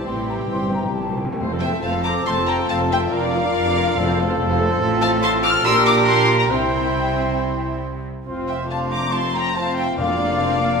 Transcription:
Already playing: viola section C4 E4, violin section G4 C5
0.04 double bass section A1, cello section A2, timpani C3, bassoon E3, french horn section G3 E4, trumpet G4, violin section G5, flute section C6
0.15 timpani C3
0.22 timpani C3
0.28 timpani C3, flute section A#5
0.39 timpani C3
0.46 timpani C3
0.50 double bass section G1, cello section G2, timpani C3, flute section C6
0.62 timpani C3
0.70 timpani C3, flute section A#5
0.85 timpani C3
0.93 double bass section A#1, cello section A#2, timpani C3, flute section A5
1.01 timpani C3
1.09 timpani C3
1.17 timpani C3, flute section G5
1.25 timpani C3
1.32 timpani C3
1.40 double bass section F1, cello section F2, timpani F2, viola section A3 C5, french horn section C4 F4, trumpet A4
1.51 viola section C4 A4
1.60 viola section A3 C5, violin section E5 G5, flute section G5
1.72 viola section C4 A4
1.82 double bass section F1, cello section F2, viola section A3 C5, violin section F5 A5, flute section A5
1.93 viola section C4 A4
2.04 viola section A3 C5, violin section A#5 D6, flute section D6
2.15 viola section C4 A4
2.25 double bass section F1, cello section F2, viola section A3 C5, violin section A5 C6, flute section C6
2.36 viola section C4 A4
2.47 viola section A3 C5, violin section G5 A#5, flute section A#5
2.58 viola section C4 A4
2.68 double bass section F1, cello section F2, viola section A3 C5, violin section F5 A5, flute section A5
2.80 viola section C4 A4
2.90 viola section A3 C5, violin section E5 G5, flute section G5
3.01 viola section C4 A4
3.11 double bass section F1, cello section F2, french horn section D4, viola section F4 A#4, trumpet A#4, violin section D5 F5, flute section F5
3.22 viola section D4 D5
3.33 viola section F4 A#4
3.44 viola section D4 D5
3.53 double bass section F1, cello section F2, viola section F4 A#4
3.65 viola section D4 D5
3.76 viola section F4 A#4
3.86 viola section D4 D5
3.97 double bass section F1, timpani F2, cello section F2, viola section A3 A4, french horn section C4, trumpet A4
4.07 viola section C4 C5
4.18 viola section A3 A4
4.28 viola section C4 C5
4.38 double bass section F1, cello section F2, viola section A3 A4
4.49 viola section C4 C5
4.59 viola section A3 A4
4.70 viola section C4 C5
4.80 double bass section A1, cello section A2, viola section C4 F4, french horn section F4
5.01 violin section F5 A5, flute section A5
5.23 viola section C4 F4, violin section A5 C6, flute section C6
5.43 violin section D6 F6, flute section F6
5.64 double bass section A#1, cello section A#2, french horn section D4 G4, viola section D4 G4, trumpet A#4, violin section C6 E6, flute section E6
5.86 violin section A#5 D6, flute section D6
6.07 viola section F4, violin section A5 C6, flute section C6
6.40 violin section G5 A#5, flute section A#5
6.50 double bass section C2, cello section C3, viola section C4 E4, french horn section C4 E4, trumpet C5, violin section E5 G5, flute section G5
8.26 double bass section F1, cello section F2, viola section C4 F4, french horn section C4 F4, trumpet C5
8.48 violin section E5 G5, flute section G5
8.69 viola section A3 D4, french horn section C4 F4, trumpet C5, violin section F5 A5, flute section A5
8.91 violin section A#5 D6, flute section D6
9.12 viola section C4, french horn section C4 F4, trumpet C5, violin section A5 C6, flute section C6
9.34 violin section G5 A#5, flute section A#5
9.55 viola section C4, french horn section C4 F4, trumpet C5, violin section F5 A5, flute section A5
9.77 violin section E5 G5, flute section G5
9.98 double bass section F1, timpani F2, cello section F2, viola section A#3 D4, french horn section A#3 F4, trumpet D5, violin section D5 F5, flute section F5
10.20 viola section D4
10.40 viola section C4
10.62 viola section A#3

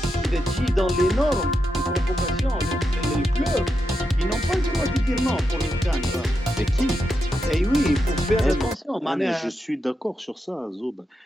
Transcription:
Already playing: synth drone F3 F4
0.03 analog synth bass F1, synth arpeggio sound F4, open hi-hat
0.14 analog synth bass F1, synth arpeggio sound F4, closed hi-hat
0.25 kick, snare, closed hi-hat
0.36 synth arpeggio sound F4, closed hi-hat
0.46 analog synth bass C2, synth arpeggio sound F4, open hi-hat
0.57 analog synth bass F1, closed hi-hat
0.68 synth arpeggio sound F4, kick, closed hi-hat
0.78 synth arpeggio sound F4, closed hi-hat
0.89 analog synth bass F1, open hi-hat
1.00 analog synth bass F1, synth arpeggio sound F4, open hi-hat
1.11 synth arpeggio sound F4, kick, snare, closed hi-hat
1.21 closed hi-hat
1.32 analog synth bass F1, synth arpeggio sound F4, open hi-hat
1.43 analog synth bass F1, synth arpeggio sound F4, closed hi-hat
1.53 kick, closed hi-hat
1.64 synth arpeggio sound F4, closed hi-hat
1.75 analog synth bass F1, synth arpeggio sound F4, open hi-hat
1.86 analog synth bass F2, closed hi-hat
1.96 synth arpeggio sound F4, kick, snare, closed hi-hat
2.07 synth arpeggio sound F4, closed hi-hat
2.18 analog synth bass F1, open hi-hat
2.28 analog synth bass F1, synth arpeggio sound F4, closed hi-hat
2.39 synth arpeggio sound F4, kick, closed hi-hat
2.50 closed hi-hat
2.60 analog synth bass F1, synth arpeggio sound F4, open hi-hat
2.71 analog synth bass F2, synth arpeggio sound F4, closed hi-hat
2.82 kick, snare, closed hi-hat
2.93 synth arpeggio sound F4, closed hi-hat
3.03 analog synth bass A#1, synth arpeggio sound F4, open hi-hat
3.14 analog synth bass A#1, closed hi-hat
3.25 synth arpeggio sound F4, synth drone A#4, kick, closed hi-hat
3.35 synth arpeggio sound F4, closed hi-hat
3.46 analog synth bass F1, open hi-hat
3.57 analog synth bass F1, synth arpeggio sound F4, closed hi-hat
3.68 synth arpeggio sound F4, kick, snare, closed hi-hat
3.78 closed hi-hat
3.89 analog synth bass C2, synth arpeggio sound F4, open hi-hat
4.00 analog synth bass F1, synth arpeggio sound F4, closed hi-hat
4.11 kick, closed hi-hat
4.21 synth arpeggio sound F4, closed hi-hat
4.32 analog synth bass F1, synth arpeggio sound F4, open hi-hat
4.43 analog synth bass F1, open hi-hat
4.53 synth arpeggio sound F4, kick, snare, closed hi-hat
4.64 synth arpeggio sound F4, closed hi-hat
4.75 analog synth bass F1, open hi-hat
4.86 analog synth bass F1, synth arpeggio sound F4, closed hi-hat
4.96 synth arpeggio sound F4, kick, closed hi-hat
5.07 closed hi-hat
5.18 analog synth bass F1, synth arpeggio sound F4, open hi-hat
5.28 analog synth bass F2, synth arpeggio sound F4, closed hi-hat
5.39 kick, snare, closed hi-hat
5.50 synth arpeggio sound F4, closed hi-hat
5.61 analog synth bass F1, synth arpeggio sound F4, open hi-hat
5.71 analog synth bass F1, closed hi-hat
5.82 synth arpeggio sound F4, kick, closed hi-hat
5.93 synth arpeggio sound F4, closed hi-hat
6.03 analog synth bass F1, open hi-hat
6.14 analog synth bass F2, synth arpeggio sound F4
6.25 synth arpeggio sound G4, kick, snare, closed hi-hat
6.36 closed hi-hat
6.46 analog synth bass A#1, synth arpeggio sound F5, open hi-hat
6.57 analog synth bass A#1, synth arpeggio sound F4, closed hi-hat
6.68 synth drone F4, kick, closed hi-hat
6.78 synth arpeggio sound C5, closed hi-hat, high bongo
6.89 analog synth bass F1, synth arpeggio sound F4, open hi-hat
7.00 analog synth bass F1, closed hi-hat
7.11 synth arpeggio sound C5, kick, snare, closed hi-hat, high bongo
7.21 synth arpeggio sound F4, closed hi-hat
7.32 analog synth bass C2, open hi-hat, high bongo
7.43 analog synth bass F1, synth arpeggio sound C5, closed hi-hat
7.53 synth arpeggio sound F4, kick, closed hi-hat, high bongo
7.64 closed hi-hat
7.75 analog synth bass F1, synth arpeggio sound C5, open hi-hat
7.86 analog synth bass F1, synth arpeggio sound F4, open hi-hat, high bongo
7.96 kick, snare, closed hi-hat
8.07 synth arpeggio sound C5, closed hi-hat, high bongo
8.18 analog synth bass F1, synth arpeggio sound F4, open hi-hat
8.28 analog synth bass F1, closed hi-hat, high bongo
8.39 synth arpeggio sound C5, kick, closed hi-hat
8.50 synth arpeggio sound F4, closed hi-hat
8.61 analog synth bass F1, open hi-hat, high bongo
8.71 analog synth bass F2, synth arpeggio sound C5, closed hi-hat

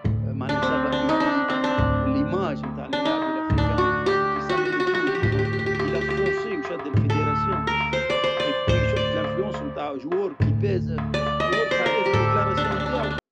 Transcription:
Already playing: qanun D5
0.04 upright bass D2, darbuka dum
0.34 darbuka ka
0.49 qanun D4
0.62 qanun C4, darbuka tek
0.91 qanun D4, darbuka tek
1.09 qanun D#4
1.20 qanun D4, darbuka ka
1.48 qanun C4, darbuka tek
1.64 qanun D4
1.78 upright bass D2, darbuka dum
2.07 darbuka ka
2.63 darbuka tek
2.93 qanun D4, darbuka ka
3.05 qanun D#4
3.22 darbuka tek
3.50 upright bass D2, darbuka dum
3.58 qanun D4
3.78 qanun F#4, darbuka ka
4.06 qanun G4, darbuka tek
4.36 darbuka tek
4.49 qanun F#4
4.57 qanun F#4
4.65 qanun F#4, darbuka ka
4.72 qanun F#4
4.80 qanun F#4
4.87 qanun F#4
4.94 qanun F#4, darbuka tek
5.07 qanun G4
5.15 qanun G4
5.22 upright bass D2, qanun G4, darbuka dum
5.32 qanun G4
5.39 qanun G4
5.45 qanun G4
5.52 qanun G4, darbuka ka
5.59 qanun G4
5.66 qanun G4
5.75 qanun G4
5.79 qanun G4, darbuka tek
5.88 qanun G4
5.95 qanun G4
6.01 qanun G4
6.09 qanun G4, darbuka tek
6.17 qanun G4
6.26 qanun G4
6.37 darbuka tek
6.51 darbuka ka
6.65 darbuka tek
6.79 darbuka ka
6.94 upright bass D2, darbuka dum
7.10 qanun A4
7.24 darbuka ka
7.52 darbuka tek
7.67 qanun A#4
7.81 darbuka tek
7.93 qanun C5
8.09 qanun D5, darbuka ka
8.24 qanun C5
8.37 qanun D5, darbuka tek
8.67 upright bass D2, qanun C5, darbuka dum
8.96 qanun D5, darbuka ka
9.24 darbuka tek
9.54 darbuka tek
9.83 darbuka ka
10.12 darbuka tek
10.40 upright bass D2, darbuka dum
10.70 darbuka ka
10.98 darbuka tek
11.14 qanun D5
11.26 darbuka tek
11.40 qanun D#5
11.52 qanun D5, darbuka ka
11.71 qanun C5
11.84 qanun A#4, darbuka tek
12.06 qanun G4
12.13 upright bass D2, qanun A4, darbuka dum
12.42 darbuka ka
12.57 qanun D4
12.64 qanun D4
12.71 qanun D4, darbuka tek
12.80 qanun D4
12.86 qanun D4
12.95 qanun D4
13.00 qanun D4, darbuka tek
13.11 qanun D4

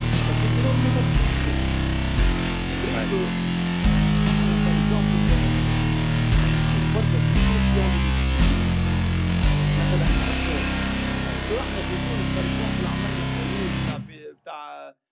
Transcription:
Already playing: picked electric bass D#1, distorted electric guitar D#2 A#2 D#3
0.11 snare, open hi-hat
0.77 snare
1.14 picked electric bass C1, distorted electric guitar C2 G2 C3, kick, open hi-hat
2.17 picked electric bass F1, distorted electric guitar F2 C3 F3, kick, open hi-hat
3.22 open hi-hat
3.84 picked electric bass G#1, distorted electric guitar G#2 D#3 G#3, kick
4.25 snare, open hi-hat
5.28 picked electric bass D#1, distorted electric guitar D#2 A#2 D#3, kick, open hi-hat
6.31 picked electric bass D#1, distorted electric guitar D#2 A#2 D#3, kick, open hi-hat
7.35 picked electric bass C2, distorted electric guitar C3 G3 C4, kick, open hi-hat
8.40 picked electric bass F1, distorted electric guitar F2 C3 F3, kick, snare, open hi-hat
9.43 picked electric bass G1, distorted electric guitar G2 D3 G3, kick, open hi-hat
10.05 picked electric bass C1, distorted electric guitar C2 G2, kick, crash
10.09 distorted electric guitar C3

